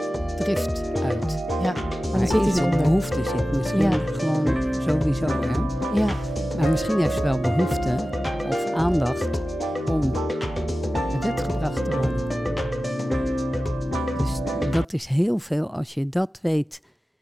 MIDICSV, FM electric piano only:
0, 0, Header, 1, 2, 480
1, 0, Start_track
1, 0, Key_signature, -2, "major"
1, 0, Tempo, 540541
1, 129, Time_signature, 4, 2, 24, 8
1, 13185, End_track
2, 0, Start_track
2, 0, Title_t, "FM electric piano"
2, 0, Program_c, 0, 5
2, 0, Note_on_c, 0, 51, 84
2, 0, Note_on_c, 0, 58, 75
2, 0, Note_on_c, 0, 65, 75
2, 0, Note_on_c, 0, 67, 75
2, 0, Note_on_c, 0, 74, 90
2, 69, Control_c, 0, 64, 127
2, 655, Note_off_c, 0, 51, 0
2, 659, Note_off_c, 0, 58, 0
2, 664, Note_off_c, 0, 65, 0
2, 668, Note_off_c, 0, 67, 0
2, 672, Note_off_c, 0, 74, 0
2, 836, Note_on_c, 0, 51, 82
2, 845, Note_on_c, 0, 58, 75
2, 853, Note_on_c, 0, 65, 72
2, 861, Note_on_c, 0, 67, 76
2, 870, Note_on_c, 0, 75, 87
2, 1236, Note_off_c, 0, 51, 0
2, 1240, Note_off_c, 0, 58, 0
2, 1244, Note_off_c, 0, 65, 0
2, 1249, Note_off_c, 0, 67, 0
2, 1253, Note_off_c, 0, 75, 0
2, 1317, Note_on_c, 0, 51, 84
2, 1325, Note_on_c, 0, 58, 73
2, 1333, Note_on_c, 0, 65, 79
2, 1342, Note_on_c, 0, 67, 75
2, 1351, Note_on_c, 0, 72, 93
2, 1908, Note_off_c, 0, 51, 0
2, 1912, Note_off_c, 0, 58, 0
2, 1917, Note_off_c, 0, 65, 0
2, 1921, Note_off_c, 0, 67, 0
2, 1925, Note_off_c, 0, 72, 0
2, 2036, Note_on_c, 0, 48, 94
2, 2045, Note_on_c, 0, 58, 87
2, 2053, Note_on_c, 0, 60, 87
2, 2060, Control_c, 0, 64, 0
2, 2062, Note_on_c, 0, 69, 91
2, 2070, Note_on_c, 0, 74, 104
2, 2213, Control_c, 0, 64, 127
2, 2719, Note_off_c, 0, 48, 0
2, 2723, Note_off_c, 0, 58, 0
2, 2728, Note_off_c, 0, 60, 0
2, 2732, Note_off_c, 0, 69, 0
2, 2736, Note_off_c, 0, 74, 0
2, 2889, Note_on_c, 0, 46, 77
2, 2897, Note_on_c, 0, 58, 73
2, 2905, Note_on_c, 0, 60, 71
2, 2914, Note_on_c, 0, 69, 69
2, 2923, Note_on_c, 0, 74, 82
2, 3658, Note_off_c, 0, 46, 0
2, 3662, Note_off_c, 0, 58, 0
2, 3666, Note_off_c, 0, 60, 0
2, 3671, Note_off_c, 0, 69, 0
2, 3675, Note_off_c, 0, 74, 0
2, 3957, Note_on_c, 0, 48, 100
2, 3965, Note_on_c, 0, 60, 88
2, 3974, Note_on_c, 0, 64, 89
2, 3978, Control_c, 0, 64, 0
2, 3982, Note_on_c, 0, 72, 88
2, 3990, Note_on_c, 0, 73, 83
2, 4043, Note_off_c, 0, 73, 0
2, 4048, Note_on_c, 0, 74, 108
2, 4116, Control_c, 0, 64, 127
2, 4548, Note_off_c, 0, 48, 0
2, 4552, Note_off_c, 0, 60, 0
2, 4557, Note_off_c, 0, 64, 0
2, 4561, Note_off_c, 0, 72, 0
2, 4594, Note_off_c, 0, 74, 0
2, 4677, Note_on_c, 0, 48, 91
2, 4685, Note_on_c, 0, 60, 87
2, 4694, Note_on_c, 0, 64, 92
2, 4702, Note_on_c, 0, 71, 89
2, 4710, Note_on_c, 0, 74, 108
2, 5076, Note_off_c, 0, 48, 0
2, 5080, Note_off_c, 0, 60, 0
2, 5085, Note_off_c, 0, 64, 0
2, 5089, Note_off_c, 0, 71, 0
2, 5093, Note_off_c, 0, 74, 0
2, 5157, Note_on_c, 0, 48, 85
2, 5166, Note_on_c, 0, 60, 76
2, 5174, Note_on_c, 0, 64, 74
2, 5183, Note_on_c, 0, 71, 75
2, 5191, Note_on_c, 0, 74, 94
2, 5749, Note_off_c, 0, 48, 0
2, 5753, Note_off_c, 0, 60, 0
2, 5757, Note_off_c, 0, 64, 0
2, 5761, Note_off_c, 0, 71, 0
2, 5765, Note_off_c, 0, 74, 0
2, 5877, Note_on_c, 0, 51, 103
2, 5885, Note_on_c, 0, 61, 88
2, 5894, Note_on_c, 0, 65, 94
2, 5899, Control_c, 0, 64, 0
2, 5902, Note_on_c, 0, 73, 86
2, 5911, Note_on_c, 0, 75, 109
2, 6030, Control_c, 0, 64, 127
2, 6560, Note_off_c, 0, 51, 0
2, 6564, Note_off_c, 0, 61, 0
2, 6568, Note_off_c, 0, 65, 0
2, 6572, Note_off_c, 0, 73, 0
2, 6576, Note_off_c, 0, 75, 0
2, 6729, Note_on_c, 0, 49, 83
2, 6738, Note_on_c, 0, 61, 73
2, 6747, Note_on_c, 0, 65, 73
2, 6755, Note_on_c, 0, 72, 72
2, 6764, Note_on_c, 0, 77, 88
2, 7498, Note_off_c, 0, 49, 0
2, 7502, Note_off_c, 0, 61, 0
2, 7507, Note_off_c, 0, 65, 0
2, 7511, Note_off_c, 0, 72, 0
2, 7515, Note_off_c, 0, 77, 0
2, 7556, Note_on_c, 0, 51, 79
2, 7565, Note_on_c, 0, 58, 75
2, 7573, Note_on_c, 0, 65, 76
2, 7581, Control_c, 0, 64, 0
2, 7582, Note_on_c, 0, 67, 77
2, 7591, Note_on_c, 0, 74, 93
2, 7710, Control_c, 0, 64, 127
2, 8335, Note_off_c, 0, 51, 0
2, 8339, Note_off_c, 0, 58, 0
2, 8344, Note_off_c, 0, 65, 0
2, 8348, Note_off_c, 0, 67, 0
2, 8352, Note_off_c, 0, 74, 0
2, 8517, Note_on_c, 0, 51, 81
2, 8526, Note_on_c, 0, 58, 74
2, 8534, Note_on_c, 0, 65, 72
2, 8542, Note_on_c, 0, 67, 76
2, 8551, Note_on_c, 0, 74, 84
2, 8916, Note_off_c, 0, 51, 0
2, 8921, Note_off_c, 0, 58, 0
2, 8925, Note_off_c, 0, 65, 0
2, 8929, Note_off_c, 0, 67, 0
2, 8933, Note_off_c, 0, 74, 0
2, 8997, Note_on_c, 0, 51, 82
2, 9005, Note_on_c, 0, 58, 77
2, 9014, Note_on_c, 0, 65, 74
2, 9022, Note_on_c, 0, 67, 76
2, 9030, Note_on_c, 0, 69, 88
2, 9588, Note_off_c, 0, 51, 0
2, 9592, Note_off_c, 0, 58, 0
2, 9597, Note_off_c, 0, 65, 0
2, 9601, Note_off_c, 0, 67, 0
2, 9605, Note_off_c, 0, 69, 0
2, 9717, Note_on_c, 0, 48, 95
2, 9725, Note_on_c, 0, 58, 89
2, 9734, Note_on_c, 0, 60, 89
2, 9740, Control_c, 0, 64, 0
2, 9742, Note_on_c, 0, 69, 90
2, 9750, Note_on_c, 0, 74, 101
2, 9909, Control_c, 0, 64, 127
2, 10400, Note_off_c, 0, 48, 0
2, 10404, Note_off_c, 0, 58, 0
2, 10408, Note_off_c, 0, 60, 0
2, 10412, Note_off_c, 0, 69, 0
2, 10416, Note_off_c, 0, 74, 0
2, 10568, Note_on_c, 0, 46, 78
2, 10577, Note_on_c, 0, 58, 73
2, 10585, Note_on_c, 0, 60, 73
2, 10594, Note_on_c, 0, 69, 74
2, 10602, Note_on_c, 0, 74, 84
2, 11338, Note_off_c, 0, 46, 0
2, 11342, Note_off_c, 0, 58, 0
2, 11346, Note_off_c, 0, 60, 0
2, 11350, Note_off_c, 0, 69, 0
2, 11354, Note_off_c, 0, 74, 0
2, 11636, Note_on_c, 0, 48, 101
2, 11645, Note_on_c, 0, 60, 91
2, 11654, Note_on_c, 0, 64, 89
2, 11658, Control_c, 0, 64, 0
2, 11662, Note_on_c, 0, 72, 85
2, 11670, Note_on_c, 0, 74, 105
2, 11836, Control_c, 0, 64, 127
2, 12228, Note_off_c, 0, 48, 0
2, 12233, Note_off_c, 0, 60, 0
2, 12237, Note_off_c, 0, 64, 0
2, 12241, Note_off_c, 0, 72, 0
2, 12245, Note_off_c, 0, 74, 0
2, 12357, Note_on_c, 0, 48, 92
2, 12366, Note_on_c, 0, 60, 88
2, 12374, Note_on_c, 0, 64, 89
2, 12383, Note_on_c, 0, 71, 90
2, 12391, Note_on_c, 0, 74, 105
2, 12757, Note_off_c, 0, 48, 0
2, 12761, Note_off_c, 0, 60, 0
2, 12765, Note_off_c, 0, 64, 0
2, 12769, Note_off_c, 0, 71, 0
2, 12773, Note_off_c, 0, 74, 0
2, 12837, Note_on_c, 0, 48, 81
2, 12846, Note_on_c, 0, 60, 77
2, 12854, Note_on_c, 0, 64, 75
2, 12862, Note_on_c, 0, 71, 78
2, 12871, Note_on_c, 0, 74, 88
2, 13185, Note_off_c, 0, 48, 0
2, 13185, Note_off_c, 0, 60, 0
2, 13185, Note_off_c, 0, 64, 0
2, 13185, Note_off_c, 0, 71, 0
2, 13185, Note_off_c, 0, 74, 0
2, 13185, End_track
0, 0, End_of_file